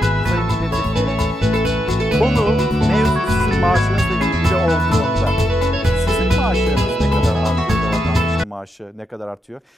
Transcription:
Already playing: nylon-string guitar B2 E3 B3 E4, transistor combo organ E5 G#5 B5
0.01 fingered electric bass G#1, nylon-string guitar G#4, clean electric guitar B4, cajon slap, low agogo, shekere
0.25 fingered electric bass A1, nylon-string guitar A2, clean electric guitar B4, transistor combo organ A5 C#6, cajon bass, shekere
0.37 clean electric guitar A4
0.49 nylon-string guitar E4, cajon slap, low agogo, shekere
0.60 fingered electric bass A1
0.71 nylon-string guitar A4, clean electric guitar C#5, cajon bass, cajon slap, low agogo, shekere
0.84 fingered electric bass A1, cajon bass
0.95 nylon-string guitar E3 C#4, clean electric guitar B4, shekere
1.07 clean electric guitar C#5, shekere
1.19 nylon-string guitar A4, cajon bass, cajon slap, low agogo, shekere
1.41 fingered electric bass A1, nylon-string guitar A2, clean electric guitar B4, shekere
1.53 clean electric guitar A4, cajon slap, low agogo, shekere
1.65 nylon-string guitar E4, clean electric guitar B4, cajon bass, shekere
1.87 fingered electric bass A1, nylon-string guitar F#4, cajon slap, low agogo, shekere
2.00 nylon-string guitar A4, clean electric guitar A4
2.11 fingered electric bass D2, nylon-string guitar D3, clean electric guitar B4, transistor combo organ E5 F#5 D6, cajon bass, shekere
2.23 clean electric guitar C#5
2.35 nylon-string guitar E4, cajon slap, low agogo, shekere
2.46 fingered electric bass D2, clean electric guitar B4
2.58 nylon-string guitar F#4, cajon bass, cajon slap, low agogo, shekere
2.71 fingered electric bass D2, cajon bass
2.81 nylon-string guitar F#3 A3, clean electric guitar A4, shekere
2.93 clean electric guitar B4, shekere
3.05 nylon-string guitar F#4, cajon bass, cajon slap, low agogo, shekere
3.16 clean electric guitar C#5
3.27 fingered electric bass E1, nylon-string guitar A2, clean electric guitar B4, cajon slap, shekere
3.40 cajon slap, low agogo
3.50 fingered electric bass F#1, nylon-string guitar C#3, clean electric guitar A4, shekere
3.73 fingered electric bass G#1, nylon-string guitar B2, clean electric guitar C#5, cajon slap, low agogo, shekere
3.96 fingered electric bass A1, nylon-string guitar A2, clean electric guitar C#5, transistor combo organ E5 A5 C#6, cajon bass, shekere
4.11 shekere
4.20 nylon-string guitar C#4, clean electric guitar G#4, cajon slap, low agogo, shekere
4.32 fingered electric bass E2, nylon-string guitar E4, shekere
4.43 nylon-string guitar E3, clean electric guitar A4, cajon bass, cajon slap, low agogo, shekere
4.58 shekere
4.67 nylon-string guitar E4, clean electric guitar B4, cajon slap, shekere
4.80 cajon slap, shekere
4.90 nylon-string guitar A2, clean electric guitar A4, cajon bass, cajon slap, low agogo, shekere
5.04 clean electric guitar B4
5.14 fingered electric bass F#1, nylon-string guitar E4, cajon slap, shekere
5.26 clean electric guitar A4, cajon slap, low agogo
5.38 fingered electric bass F1, nylon-string guitar A4, cajon bass, shekere
5.50 clean electric guitar B4, shekere
5.61 nylon-string guitar C#4, cajon slap, low agogo, shekere
5.73 clean electric guitar C#5
5.83 fingered electric bass E1, nylon-string guitar E3, clean electric guitar B4, transistor combo organ G#5 B5, cajon bass, shekere
5.97 shekere
6.07 nylon-string guitar G#4, clean electric guitar A4, cajon slap, low agogo, shekere
6.19 fingered electric bass B1, shekere
6.30 nylon-string guitar B3, clean electric guitar B4, cajon bass, cajon slap, low agogo, shekere
6.43 shekere
6.54 nylon-string guitar F#4, clean electric guitar A4, cajon slap, shekere
6.65 nylon-string guitar G#4, cajon slap
6.76 nylon-string guitar B2, clean electric guitar G#4, cajon bass, cajon slap, low agogo, shekere
6.89 clean electric guitar B4
7.00 fingered electric bass C#2, nylon-string guitar G#4, cajon slap, shekere
7.12 clean electric guitar A4, cajon slap, low agogo
7.23 fingered electric bass E2, nylon-string guitar A4, cajon bass, shekere
7.35 clean electric guitar G#4, shekere
7.45 nylon-string guitar C#4, cajon slap, low agogo, shekere
7.57 nylon-string guitar E4, clean electric guitar F#4
7.68 fingered electric bass A1, nylon-string guitar A2, clean electric guitar C#5, transistor combo organ E5 A5 C#6, cajon bass, shekere
7.82 shekere
7.92 nylon-string guitar E4, clean electric guitar G#4, cajon slap, low agogo, shekere
8.05 fingered electric bass E2, shekere
8.15 nylon-string guitar E3, clean electric guitar A4, cajon bass, cajon slap, low agogo, shekere
8.28 shekere
8.39 nylon-string guitar E4, clean electric guitar B4, shekere

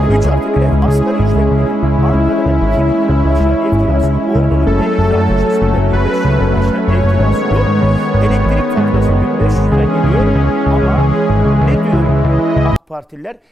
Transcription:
Already playing: analog synth pad G#3 C#4 E4, supersaw synth G#4
0.09 analog synth bass G#1
0.24 analog synth bass C#2
0.56 analog synth bass C#2
0.72 analog synth bass C#2
0.87 analog synth bass C#2, supersaw synth G#4
1.19 analog synth bass G#1
1.35 analog synth bass C#2
1.51 analog synth bass C#2
1.82 analog synth bass C#2, supersaw synth E4
1.98 analog synth bass C#2
2.14 analog synth bass C#2
2.45 analog synth bass C#2
2.61 analog synth bass G#1
2.77 analog synth bass C#2
3.08 analog synth bass C#2
3.24 analog synth bass C#2
3.40 analog synth bass C#2
3.72 analog synth bass G#1
3.87 analog synth bass C#2
4.03 analog synth bass C#2
4.35 analog synth bass C#2
4.51 analog synth bass C#2
4.66 analog synth bass F#1, analog synth pad F#3 A3, supersaw synth A4
4.98 analog synth bass F#1
5.14 analog synth bass F#2
5.30 analog synth bass F#1
5.61 analog synth bass F#1
5.77 analog synth bass F#1
5.93 analog synth bass F#1, supersaw synth B4
6.24 analog synth bass C#2
6.40 analog synth bass F#1
6.56 analog synth bass F#1
6.87 analog synth bass F#1, supersaw synth C#5
7.03 analog synth bass F#1
7.19 analog synth bass G#1, analog synth pad D#3 G#3 B3
7.51 analog synth bass G#1
7.66 analog synth bass G#2
7.82 analog synth bass G#1
8.14 analog synth bass G#1
8.30 analog synth bass G#1
8.45 analog synth bass G#1
8.77 analog synth bass G#2
8.93 analog synth bass G#1
9.08 analog synth bass F#1
9.40 analog synth bass G#1
9.56 analog synth bass G#1
9.72 analog synth bass C#2, analog synth pad E3 C#4, supersaw synth G#4
10.03 analog synth bass C#2
10.19 analog synth bass G#1
10.35 analog synth bass C#2
10.66 analog synth bass C#2
10.82 analog synth bass C#2
10.97 analog synth bass C#2, supersaw synth G#4
11.29 analog synth bass G#1
11.45 analog synth bass C#2
11.61 analog synth bass C#2
11.92 analog synth bass C#2, supersaw synth E4
12.08 analog synth bass C#2
12.24 analog synth bass C#2, analog synth pad D#5
12.56 analog synth bass C#2
12.72 analog synth bass G#1

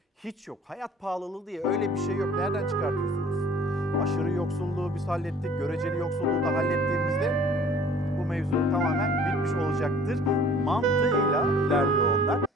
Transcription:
1.63 double bass G1, upright piano B3 D4 G4
1.96 clarinet F4
2.17 clarinet G4
2.32 clarinet G#4
2.48 clarinet G4
2.60 clarinet B4
2.72 clarinet G#4
2.82 clarinet G4
2.96 clarinet F4
3.24 clarinet G4
3.93 upright piano B3 D4 G4
5.43 clarinet B4
5.77 clarinet C5
5.94 clarinet B4
6.23 double bass G1, upright piano C4 D#4 G4, clarinet B4
6.41 clarinet C5
7.09 clarinet D5
8.52 upright piano C4 D#4 F4
8.80 clarinet F5
8.85 clarinet G5
8.94 clarinet F5
9.18 clarinet G5
9.35 clarinet G4
10.26 upright piano C4 D#4 G4
10.83 double bass G1, clarinet B4
11.12 upright piano B3 D4 G4, clarinet G#4
11.41 double bass G1, clarinet G4
11.69 upright piano B3 D4 F4, clarinet G#4
11.99 double bass G2
12.28 upright piano D4 G4
12.42 upright piano B3 D4 G4, clarinet G4

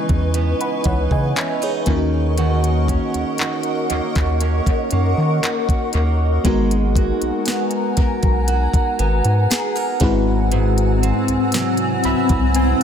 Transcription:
Already playing: steel-string acoustic guitar C#3 E3 B3 D#4, fm electric piano G#3 C#4 D#4 E4 B4, ambient pad B4 D#5 G#5 C#6
0.09 analog synth bass E2, kick, closed hi-hat
0.34 steel-string acoustic guitar B3, closed hi-hat
0.61 fm electric piano F#5 B5, closed hi-hat
0.84 analog synth bass C#2, steel-string acoustic guitar E3, fm electric piano C#5 F#5, kick, closed hi-hat
1.11 analog synth bass C#3, fm electric piano D#5 G#5, kick
1.36 steel-string acoustic guitar C#4, fm electric piano B4 E5, clap, closed hi-hat
1.62 steel-string acoustic guitar D#4, fm electric piano G#4 C#5, closed hi-hat
1.86 analog synth bass D#2, steel-string acoustic guitar D#3, fm electric piano A#3 C#4 D#4 F4, ambient pad A#4 F#5, kick, closed hi-hat
1.90 fm electric piano A#4
1.96 fm electric piano F#4
2.38 steel-string acoustic guitar D#3 F#4, closed hi-hat
2.64 closed hi-hat
2.88 steel-string acoustic guitar C#4, kick, closed hi-hat
3.14 analog synth bass D#2, closed hi-hat
3.38 steel-string acoustic guitar F#4, clap, closed hi-hat
3.63 closed hi-hat
3.90 analog synth bass D#2, steel-string acoustic guitar A#3, closed hi-hat
4.15 analog synth bass D#2, kick, clap, closed hi-hat
4.40 steel-string acoustic guitar C#4, closed hi-hat
4.66 kick, closed hi-hat
4.91 analog synth bass F#2, steel-string acoustic guitar A#3, closed hi-hat
5.18 analog synth bass D#3
5.43 steel-string acoustic guitar F#4, clap, closed hi-hat
5.69 kick, closed hi-hat
5.93 analog synth bass D#2, steel-string acoustic guitar A#3, closed hi-hat
6.44 analog synth bass G#1, fm electric piano G#3 B3 D#4 F#4 A#4, steel-string acoustic guitar G#3, ambient pad F#5 G#5 A#5, kick, closed hi-hat
6.71 closed hi-hat
6.96 steel-string acoustic guitar F#4, kick, closed hi-hat
7.22 analog synth bass B1, closed hi-hat
7.46 steel-string acoustic guitar B3, snare, closed hi-hat
7.71 closed hi-hat
7.97 analog synth bass B1, steel-string acoustic guitar A#4, kick, closed hi-hat
8.23 analog synth bass B1, kick, closed hi-hat
8.48 steel-string acoustic guitar F#4, closed hi-hat
8.74 kick, closed hi-hat
8.99 analog synth bass G#1, steel-string acoustic guitar B3, closed hi-hat
9.24 analog synth bass G#2, closed hi-hat
9.50 steel-string acoustic guitar G#4, snare, closed hi-hat
9.76 steel-string acoustic guitar A#4, closed hi-hat
10.00 analog synth bass G#1, steel-string acoustic guitar G#2, fm electric piano G#3 C4 E4 F#4, ambient pad C4 G#5 E6, kick, closed hi-hat
10.04 fm electric piano B4
10.52 steel-string acoustic guitar G#2, closed hi-hat
10.78 closed hi-hat
11.03 steel-string acoustic guitar C4, closed hi-hat
11.28 analog synth bass C2, closed hi-hat
11.52 steel-string acoustic guitar F#3, snare, closed hi-hat
11.77 closed hi-hat
12.04 analog synth bass C2, steel-string acoustic guitar E4, fm electric piano B5, closed hi-hat
12.29 analog synth bass C2, kick, closed hi-hat
12.54 steel-string acoustic guitar C4, fm electric piano G#5, closed hi-hat

